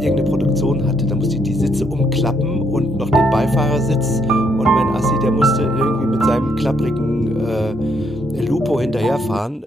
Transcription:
0.00 1.58 C2 soft
0.00 0.27 G2 soft
0.00 0.45 C3 soft
0.00 0.64 E3 soft
0.00 3.15 B4 medium
0.00 0.06 C5 medium
0.00 3.15 D5 medium
0.00 3.14 E5 medium
0.06 3.09 G1 soft
0.06 1.58 E4 soft
0.06 1.57 C5 medium
0.27 1.00 G2 soft
0.45 0.81 C3 soft
0.64 1.21 E3 soft
0.82 1.97 C3 soft
1.02 1.38 G2 soft
1.23 2.16 E3 soft
1.39 1.78 G2 soft
1.60 3.08 C2 soft
1.80 2.52 G2 soft
1.99 2.36 C3 soft
2.18 2.71 E3 soft
2.38 3.11 C3 soft
2.54 2.92 G2 soft
2.73 3.11 E3 soft
2.94 3.12 G2 soft
3.13 4.64 C2 medium
3.13 4.60 E5 medium
3.13 3.84 A5 medium
3.33 4.07 A2 soft
3.52 3.87 C3 soft
3.71 4.26 A3 soft
3.89 5.01 C3 soft
4.09 4.45 A2 soft
4.28 5.21 A3 soft
4.28 4.66 D6 medium
4.47 4.83 A2 soft
4.65 6.17 C2 soft
4.65 6.17 A5 medium
4.65 5.02 C6 medium
4.85 5.60 A2 soft
5.03 5.40 C3 soft
5.03 5.43 C6 medium
5.22 5.80 A3 soft
5.42 6.18 C3 soft
5.42 5.82 E6 medium
5.62 6.00 A2 soft
5.81 6.19 A3 soft
5.81 6.21 D6 medium
6.02 6.20 A2 soft
6.21 7.77 D2 medium
6.21 7.75 C6 soft
6.21 7.74 E6 medium
6.42 7.17 A2 soft
6.60 6.97 D3 soft
6.79 7.36 F3 soft
6.98 8.19 D3 soft
7.19 7.57 A2 soft
7.38 8.38 F3 soft
7.58 7.97 A2 soft
7.79 9.39 D2 soft
7.99 8.79 A2 soft
8.20 8.59 D3 soft
8.40 9.01 F3 soft
8.60 9.39 D3 soft
8.60 8.99 D5 soft
8.81 9.21 A2 soft
9.03 9.39 F3 soft
9.03 9.39 A5 soft
9.23 9.39 A2 soft

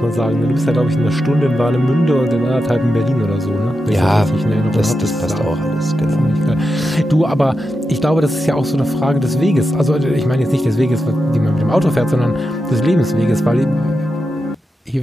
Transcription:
0.00 3.57 D#3 medium
0.00 3.57 C#4 medium
0.09 3.58 A#3 medium
0.09 3.58 F#4 medium
0.09 3.58 C#5 medium
3.61 7.11 D#3 medium
3.61 7.11 G#3 medium
3.61 7.11 C#4 medium
3.61 7.11 F4 medium
3.61 7.11 C5 medium
7.14 14.54 D#3 medium
7.14 10.64 A#3 medium
7.14 14.54 C#4 medium
7.14 10.64 F#4 medium
7.14 10.64 C#5 medium
10.67 14.17 G#3 medium
10.67 14.17 F4 medium
10.67 14.17 C5 medium
14.20 14.54 A#3 medium
14.20 14.54 F#4 medium
14.20 14.54 C#5 medium

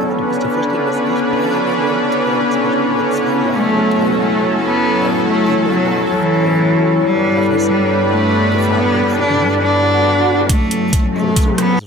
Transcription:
0.00 11.79 B3 medium
0.00 11.79 E4 medium
0.00 11.79 A4 medium
0.06 6.98 C#4 medium
0.06 3.50 D4 medium
0.06 3.50 B4 medium
1.25 3.54 D6 medium
3.54 7.02 F#3 medium
3.54 6.98 F#3 medium
3.54 4.11 A3 medium
3.54 6.98 A4 medium
4.19 4.54 A3 medium
4.19 11.79 C#5 medium
4.62 5.19 B3 medium
5.28 5.62 A3 medium
5.71 6.06 F#3 medium
6.15 6.93 E3 medium
7.02 10.50 G2 medium
7.02 7.58 G3 loud
7.02 10.46 G3 medium
7.02 10.46 D4 medium
7.02 10.46 B4 medium
7.67 8.01 G3 medium
8.10 8.67 A3 medium
8.76 9.10 B3 medium
9.19 9.54 D4 medium
9.62 10.41 D4 medium
9.62 swell medium
10.49 11.79 F#3 medium
10.49 11.06 A3 medium
10.49 11.79 C#4 medium
10.49 11.79 A4 medium
10.49 kick medium
10.49 closed hi-hat medium
10.49 riser medium
10.71 closed hi-hat medium
10.93 kick medium
10.93 closed hi-hat medium
11.15 11.49 A3 medium
11.36 kick loud
11.36 closed hi-hat medium
11.58 11.79 B3 medium
11.58 cross-stick medium
11.58 closed hi-hat medium

